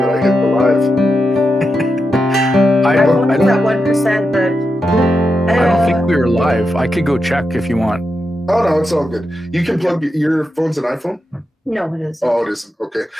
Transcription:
0.00 2.11 C3 medium
0.00 1.74 C4 soft
0.00 2.13 G4 medium
0.22 0.97 G3 medium
0.60 1.34 D4 soft
0.97 2.16 G3 soft
1.36 2.09 D4 soft
1.74 2.08 E4 soft
2.13 4.83 C3 medium
2.13 2.34 F4 soft
2.34 4.84 G4 soft
2.54 3.39 G3 soft
2.97 3.84 D4 soft
3.40 4.77 G3 soft
3.85 4.77 D4 soft
4.33 4.77 E4 soft
4.82 9.71 F2 soft
4.88 9.77 F3 soft
4.92 6.37 A3 soft
4.97 6.43 C4 soft
5.02 6.40 G4 soft
6.37 11.26 A4 soft
6.43 11.32 C5 soft
6.50 11.39 F5 soft

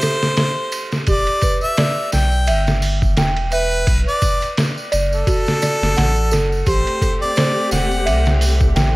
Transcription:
0.00 1.08 G4 medium
0.00 0.37 A4 loud
0.00 0.96 C5 medium
0.00 1.10 C5 medium
0.00 1.10 E5 medium
0.00 snare soft
0.00 ride medium
0.00 tambourine medium
0.23 snare medium
0.23 tambourine soft
0.37 snare loud
0.37 ride medium
0.37 tambourine soft
0.72 ride medium
0.72 tambourine medium
0.92 snare soft
0.92 tambourine soft
1.07 1.25 E1 medium
1.07 1.42 G4 medium
1.07 1.57 D5 medium
1.07 kick loud
1.07 ride medium
1.07 tambourine medium
1.27 ride soft
1.42 1.77 B4 medium
1.42 kick medium
1.42 ride medium
1.42 tambourine medium
1.61 2.08 E5 loud
1.61 tambourine soft
1.77 2.11 D5 medium
1.77 snare loud
1.77 ride medium
1.77 tambourine soft
2.12 2.49 B1 medium
2.12 2.77 G5 medium
2.12 snare soft
2.12 ride medium
2.12 tambourine medium
2.32 tambourine soft
2.47 3.15 G1 loud
2.47 3.15 E5 medium
2.47 ride medium
2.47 tambourine soft
2.67 snare soft
2.67 tambourine soft
2.82 open hi-hat medium
2.82 tambourine medium
3.02 kick medium
3.02 tambourine soft
3.17 3.85 E1 loud
3.17 3.50 G5 medium
3.17 snare loud
3.17 ride medium
3.17 tambourine soft
3.37 ride soft
3.52 4.02 B4 loud
3.52 3.86 E5 medium
3.52 ride medium
3.52 tambourine medium
3.72 tambourine soft
3.87 4.05 B1 medium
3.87 4.21 B4 medium
3.87 kick loud
3.87 ride medium
3.87 tambourine soft
4.08 4.53 D5 medium
4.08 tambourine soft
4.22 kick medium
4.22 ride medium
4.22 tambourine medium
4.41 ride soft
4.41 tambourine soft
4.57 snare loud
4.57 ride medium
4.57 tambourine soft
4.78 tambourine soft
4.92 5.24 F#1 medium
4.92 5.25 D5 loud
4.92 ride medium
4.92 tambourine medium
5.13 6.56 A4 loud
5.13 tambourine soft
5.27 5.59 F#4 medium
5.27 kick loud
5.27 ride medium
5.27 tambourine soft
5.46 snare medium
5.46 tambourine soft
5.62 5.94 D5 medium
5.62 snare soft
5.62 ride medium
5.62 tambourine medium
5.81 5.95 F#1 medium
5.81 snare medium
5.81 tambourine soft
5.96 6.33 A1 loud
5.96 6.19 F#5 medium
5.96 snare medium
5.96 ride medium
5.96 tambourine soft
6.16 tambourine soft
6.31 6.63 F#1 loud
6.31 6.65 A4 medium
6.31 snare soft
6.31 ride medium
6.31 tambourine medium
6.52 tambourine soft
6.66 6.84 A1 medium
6.66 8.96 A3 medium
6.66 8.96 C4 medium
6.66 8.96 G4 medium
6.66 7.00 G4 medium
6.66 7.15 C5 medium
6.66 kick loud
6.66 ride medium
6.66 tambourine medium
6.87 ride soft
7.02 7.35 A4 medium
7.02 kick medium
7.02 ride medium
7.02 tambourine medium
7.22 7.67 D5 loud
7.22 tambourine soft
7.36 7.70 C5 medium
7.36 snare loud
7.36 ride medium
7.36 tambourine medium
7.71 8.08 E1 medium
7.71 8.35 F#5 medium
7.71 snare soft
7.71 ride medium
7.71 tambourine medium
7.91 tambourine soft
8.06 8.73 C2 loud
8.06 8.73 E5 medium
8.06 ride medium
8.06 tambourine soft
8.25 snare soft
8.25 tambourine soft
8.41 open hi-hat medium
8.41 tambourine medium
8.60 kick medium
8.60 tambourine soft
8.76 8.96 A1 medium
8.76 8.96 G5 medium
8.76 snare loud
8.76 ride medium
8.76 tambourine soft

